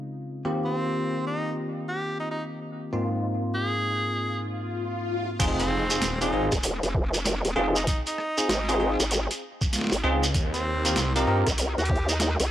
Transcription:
Already playing: tine electric piano C#3 G#3 C4 D#4 F4
0.45 tine electric piano D#3 A#3 C4 F4 G4
0.65 tenor saxophone C4
1.27 tenor saxophone D#4
1.89 tenor saxophone G4
2.20 tenor saxophone D#4
2.31 tenor saxophone D#4
2.93 tine electric piano G#2 A#3 C4 D#4 F4
3.54 tenor saxophone G#4
4.16 swell
5.40 detuned saw bass F1, tine electric piano C4 D#4 F4 G#4, kick, closed hi-hat, crash, impact, shekere
5.60 tenor saxophone C4, closed hi-hat, shekere
5.71 cross-stick
5.90 tine electric piano C4 D#4 F4 G#4, closed hi-hat, shekere
6.02 detuned saw bass D#1, snare, closed hi-hat, shekere
6.21 tine electric piano C4 D#4 F4 G#4, tenor saxophone D#4, closed hi-hat, shekere
6.33 detuned saw bass G#1, tine electric piano C4 D#4 F4 G#4
6.52 wobble bass D#1, kick, cross-stick, closed hi-hat, shekere
6.63 closed hi-hat, shekere
6.83 wobble bass F1, closed hi-hat, shekere
6.95 kick
7.14 cross-stick, closed hi-hat, shekere
7.25 snare, closed hi-hat, shekere
7.45 wobble bass D#1, closed hi-hat, shekere
7.56 wobble bass F1, tine electric piano C4 D#4 F4 G#4
7.76 tenor saxophone D#4, closed hi-hat, shekere
7.87 tenor saxophone D#4, kick, closed hi-hat, shekere
8.06 tenor saxophone D#4, closed hi-hat, shekere
8.18 cross-stick
8.38 tine electric piano C4 D#4 F4 G#4, closed hi-hat, shekere
8.49 wobble bass G#1, snare, closed hi-hat, shekere
8.69 tine electric piano C4 D#4 F4 G#4, closed hi-hat, shekere
8.80 tine electric piano C4 D#4 F4 G#4
9.00 wobble bass G#1, cross-stick, closed hi-hat, shekere
9.11 closed hi-hat, shekere
9.31 closed hi-hat, shekere
9.61 kick, closed hi-hat, shekere
9.73 snare, closed hi-hat, shekere
9.76 snare
9.79 snare
9.81 snare
9.84 snare
9.87 snare
9.90 wobble bass G#1, snare, closed hi-hat, shekere
10.04 detuned saw bass C#2, tine electric piano C4 D#4 F4 G#4
10.23 closed hi-hat, shekere
10.35 detuned saw bass D#2, kick, closed hi-hat, shekere
10.54 tenor saxophone C4, closed hi-hat, shekere
10.85 tine electric piano C4 F4 G4 A#4, closed hi-hat, shekere
10.96 detuned saw bass C2, snare, closed hi-hat, shekere
11.15 tine electric piano C4 F4 G4 A#4, tenor saxophone D#4, closed hi-hat, shekere
11.27 detuned saw bass G2, tine electric piano C4 F4 G4 A#4
11.47 wobble bass C2, kick, cross-stick, closed hi-hat, shekere
11.58 closed hi-hat, shekere
11.78 wobble bass D#2, tenor saxophone G4, closed hi-hat, shekere
11.85 closed hi-hat
11.90 kick
11.96 closed hi-hat
12.09 tenor saxophone D#4, cross-stick, closed hi-hat, shekere
12.20 tenor saxophone D#4, snare, closed hi-hat, shekere
12.40 wobble bass C2, closed hi-hat, shekere

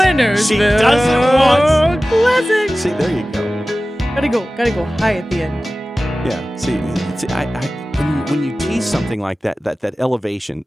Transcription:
0.03 picked electric bass B1, clean electric guitar B2 D#3 B3 C#4 F#4, marimba D#5, kick, closed hi-hat
0.21 picked electric bass B1
0.37 closed hi-hat
0.54 picked electric bass G#1
0.70 kick, closed hi-hat
1.03 clean electric guitar B2 D#3 B3 C#4 F#4, snare
1.21 snare
1.37 picked electric bass D#2
1.53 mid tom
1.69 picked electric bass D#2, mid tom
1.86 floor tom
2.02 picked electric bass E2, clean electric guitar E3 G#3 B3 E4 G#4, kick, crash
2.35 clean electric guitar E3 G#3 B3 E4 G#4, marimba E4, closed hi-hat
2.68 picked electric bass E2, clean electric guitar E3 G#3 B3 E4 G#4, marimba F#4, closed hi-hat
2.85 picked electric bass G#2
3.01 picked electric bass B1, clean electric guitar E3 G#3 B3 E4 G#4, snare, closed hi-hat
3.34 picked electric bass G#2, clean electric guitar E3 G#3 B3 E4 G#4, marimba G#4, closed hi-hat
3.67 clean electric guitar E3 G#3 B3 E4 G#4, marimba G#4, closed hi-hat
4.00 picked electric bass C#2, clean electric guitar C#3 G#3 B3 E4 G#4, kick, closed hi-hat
4.33 clean electric guitar C#3 G#3 B3 E4 G#4, closed hi-hat
4.65 picked electric bass C#2, clean electric guitar C#3 G#3 B3 E4 G#4, closed hi-hat
4.82 picked electric bass E2
4.98 picked electric bass G#1, clean electric guitar C#3 G#3 B3 E4 G#4, snare, closed hi-hat
5.31 picked electric bass C#2, clean electric guitar C#3 G#3 B3 E4 G#4, closed hi-hat
5.65 clean electric guitar C#3 G#3 B3 E4 G#4, closed hi-hat
5.97 picked electric bass B1, clean electric guitar B2 D#3 F#3 B3 D#4 A4, kick, closed hi-hat
6.30 clean electric guitar B2 D#3 F#3 B3 D#4 A4, closed hi-hat
6.63 picked electric bass B1, clean electric guitar B2 D#3 F#3 B3 D#4 A4, closed hi-hat
6.79 picked electric bass D#2
6.95 picked electric bass F#2, clean electric guitar B2 D#3 F#3 B3 D#4 A4, snare, closed hi-hat
7.28 picked electric bass B1, clean electric guitar B2 D#3 F#3 B3 D#4 A4, closed hi-hat
7.62 clean electric guitar B2 D#3 F#3 B3 D#4 A4, closed hi-hat
7.93 picked electric bass E2, clean electric guitar E3 G#3 B3 E4 G#4, kick, closed hi-hat
8.26 clean electric guitar E3 G#3 B3 E4 G#4, marimba E4, closed hi-hat
8.59 picked electric bass E2, clean electric guitar E3 G#3 B3 E4 G#4, marimba F#4, closed hi-hat
8.76 picked electric bass G#2
8.92 picked electric bass B1, clean electric guitar E3 G#3 B3 E4 G#4, snare, closed hi-hat

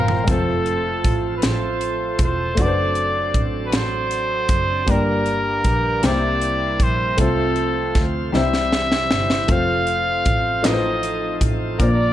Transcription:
Already playing: double bass G1, grand piano F3 C4 F4 C5 F5 G5, tonewheel organ F3 C4 C5, trumpet A#4
0.08 floor tom
0.24 double bass F1, tonewheel organ F3 A3 C4 G#4, grand piano G#3 C4, kick, closed hi-hat
0.29 french horn section F3 A3 C4 F4, grand piano A3 F4 C5, trumpet A4
0.34 tonewheel organ A4
0.66 closed hi-hat
1.04 double bass A1, kick, closed hi-hat
1.37 trumpet B4
1.42 double bass A1, trumpet C5, snare, closed hi-hat
1.81 closed hi-hat
2.19 double bass E1, kick, closed hi-hat
2.23 trumpet C5
2.55 double bass F#1, tonewheel organ F#3 C4 D4 A4, grand piano A3 D4, french horn section D4 F#4, kick, closed hi-hat
2.59 grand piano F#4 B4, trumpet D5
2.68 grand piano C5
2.95 closed hi-hat
3.34 double bass A1, kick, closed hi-hat
3.66 trumpet B4
3.72 double bass A1, trumpet C5, snare, closed hi-hat
4.11 closed hi-hat
4.49 double bass F#1, kick, closed hi-hat
4.86 double bass G1, grand piano G2 A#3 D4 G4 D5, french horn section G3 A#3 D4 G4, tonewheel organ G3 A#3 D4 A#4, kick, closed hi-hat
4.91 trumpet A#4
5.26 closed hi-hat
5.64 double bass A#1, kick, closed hi-hat
6.02 double bass C2, grand piano C3 A#3 D4 G4 C5, tonewheel organ G3 C4 E4 A#4, french horn section G3 C4 E4, trumpet D5, snare, closed hi-hat
6.10 grand piano E4
6.42 closed hi-hat
6.80 double bass A#1, trumpet C5, kick, closed hi-hat
7.17 double bass C2, grand piano C3 A3 C4 F4 C5, french horn section F3 A3 F4, tonewheel organ A3 C4 F4 C5, trumpet A4, kick, closed hi-hat
7.56 closed hi-hat
7.95 double bass D2, kick, snare, closed hi-hat
8.32 double bass C2, grand piano C3 G3 C4 D#4 C5, french horn section E3 G3 E4, tonewheel organ G3 C4 E4 C5, trumpet E5, snare
8.41 grand piano E4
8.53 snare
8.73 snare
8.92 snare
9.11 double bass G1, snare
9.30 snare
9.48 double bass F1, french horn section F3 A3 F4, grand piano A3 C4 F4 C5, tonewheel organ A3 C4 F4 C5, trumpet F5, kick, closed hi-hat
9.87 closed hi-hat
10.26 double bass A1, kick, closed hi-hat
10.63 double bass A1, grand piano A2 A3 D#4 F4 B4, tonewheel organ F3 C4 D#4 A4, french horn section D#4, trumpet D#5, snare, clap, closed hi-hat
10.73 grand piano C5
11.03 closed hi-hat
11.41 double bass A1, kick, closed hi-hat
11.78 double bass A#1, grand piano A#2 A#3 D4 F4 C5, french horn section D3 A#3 D4, tonewheel organ F3 A#3 D4 A#4, trumpet D5, kick, closed hi-hat
11.88 grand piano D5

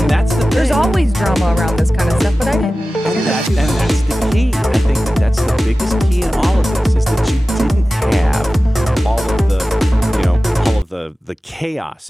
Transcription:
Already playing: ambient pad A2 E3
0.09 synth arpeggio sound A3, kick, closed hi-hat
0.20 synth arpeggio sound A3
0.30 analog synth bass A1, synth arpeggio sound F4, mid tom, open hi-hat
0.41 analog synth bass A1, closed hi-hat, mid tom
0.51 synth arpeggio sound A4, kick, snare, closed hi-hat
0.72 analog synth bass A1, synth arpeggio sound A3, open hi-hat
0.83 analog synth bass A1, synth arpeggio sound A3, closed hi-hat
0.94 synth arpeggio sound G3, kick, closed hi-hat
1.15 analog synth bass A2, open hi-hat
1.26 analog synth bass C2, synth arpeggio sound A4, closed hi-hat
1.36 synth arpeggio sound A4, kick, snare, closed hi-hat
1.47 analog synth bass A1, synth arpeggio sound A3
1.57 analog synth bass A1, synth arpeggio sound A3, mid tom, open hi-hat
1.68 analog synth bass A1, closed hi-hat
1.78 synth arpeggio sound A3, kick, closed hi-hat
1.89 synth arpeggio sound A3, mid tom
1.99 analog synth bass C2, synth arpeggio sound F4, mid tom, open hi-hat
2.10 analog synth bass C2, closed hi-hat, mid tom
2.20 synth arpeggio sound A4, kick, snare, closed hi-hat
2.42 analog synth bass A1, synth arpeggio sound A3, open hi-hat
2.52 analog synth bass A1, synth arpeggio sound A3, closed hi-hat
2.63 synth arpeggio sound G3, reverse cymbal
2.95 synth arpeggio sound A4
3.05 synth arpeggio sound A4
3.16 synth arpeggio sound A3
3.26 synth arpeggio sound A3
3.47 synth arpeggio sound A3, kick, closed hi-hat, crash, impact
3.58 synth arpeggio sound A3, mid tom
3.68 analog synth bass A1, synth arpeggio sound F4, mid tom, open hi-hat
3.79 analog synth bass A1, closed hi-hat, mid tom
3.89 synth arpeggio sound A4, kick, snare, closed hi-hat
4.11 analog synth bass A1, synth arpeggio sound A3, open hi-hat
4.22 analog synth bass A1, synth arpeggio sound A3, closed hi-hat
4.32 synth arpeggio sound G3, kick, closed hi-hat
4.53 analog synth bass A2, open hi-hat
4.64 analog synth bass C2, synth arpeggio sound A4, closed hi-hat
4.74 synth arpeggio sound A4, kick, snare, closed hi-hat
4.85 analog synth bass A1, synth arpeggio sound A3, mid tom
4.95 analog synth bass A1, synth arpeggio sound A3, mid tom, open hi-hat
5.06 analog synth bass A1, closed hi-hat
5.16 synth arpeggio sound A3, kick, closed hi-hat
5.27 synth arpeggio sound A3, mid tom
5.37 analog synth bass C2, synth arpeggio sound F4, mid tom, open hi-hat
5.48 analog synth bass C2, closed hi-hat, mid tom
5.58 synth arpeggio sound A4, kick, snare, closed hi-hat
5.80 analog synth bass A1, synth arpeggio sound A3, open hi-hat
5.91 analog synth bass A1, synth arpeggio sound A3, closed hi-hat
6.01 synth arpeggio sound G3, kick, closed hi-hat
6.12 open hi-hat
6.22 analog synth bass E1, open hi-hat
6.33 analog synth bass E1, synth arpeggio sound A4, closed hi-hat
6.43 synth arpeggio sound A4, kick, snare, closed hi-hat
6.54 analog synth bass A1, synth arpeggio sound A3, mid tom
6.64 analog synth bass A1, synth arpeggio sound A3, mid tom, open hi-hat
6.75 analog synth bass A1, closed hi-hat
6.85 synth arpeggio sound A3, kick, closed hi-hat
6.96 synth arpeggio sound A3, mid tom
7.06 analog synth bass A1, synth arpeggio sound F4, mid tom, open hi-hat
7.17 analog synth bass A1, closed hi-hat, mid tom
7.27 synth arpeggio sound A4, kick, snare, closed hi-hat
7.49 analog synth bass A1, synth arpeggio sound A3, open hi-hat
7.59 analog synth bass A1, synth arpeggio sound A3, closed hi-hat
7.70 synth arpeggio sound G3, kick, closed hi-hat
7.91 analog synth bass A2, open hi-hat
8.02 analog synth bass C2, synth arpeggio sound A4, closed hi-hat
8.12 synth arpeggio sound A4, kick, snare, closed hi-hat
8.23 analog synth bass A1, synth arpeggio sound A3, mid tom
8.33 analog synth bass A1, synth arpeggio sound A3, mid tom, open hi-hat
8.44 analog synth bass A1, closed hi-hat
8.54 synth arpeggio sound A3, kick, closed hi-hat
8.65 synth arpeggio sound A3, mid tom
8.75 analog synth bass C2, synth arpeggio sound F4, mid tom, open hi-hat
8.86 analog synth bass C2, closed hi-hat, mid tom
8.97 synth arpeggio sound A4, kick, snare, closed hi-hat
9.18 analog synth bass A1, synth arpeggio sound A3, open hi-hat
9.29 analog synth bass A1, synth arpeggio sound A3, closed hi-hat
9.39 synth arpeggio sound G3, kick, closed hi-hat
9.50 open hi-hat
9.60 analog synth bass A1, open hi-hat
9.71 analog synth bass A1, synth arpeggio sound A4, closed hi-hat
9.81 synth arpeggio sound A4, kick, snare, closed hi-hat
9.92 analog synth bass A1, synth arpeggio sound A3, mid tom
10.02 analog synth bass A1, synth arpeggio sound A3, mid tom, open hi-hat
10.13 analog synth bass A1, closed hi-hat
10.23 synth arpeggio sound A3, kick, closed hi-hat
10.34 synth arpeggio sound A3, mid tom
10.44 analog synth bass A1, synth arpeggio sound F4, mid tom, open hi-hat
10.55 analog synth bass A1, closed hi-hat, mid tom
10.65 synth arpeggio sound A4, kick, snare, closed hi-hat

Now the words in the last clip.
and that's the thing. There's always drama around this kind of stuff, but I didn't hear and of that's too much. Mm-hmm. and that's the key. I think that that's the biggest key in all of this is that you didn't have all of the, you know, all of the the chaos.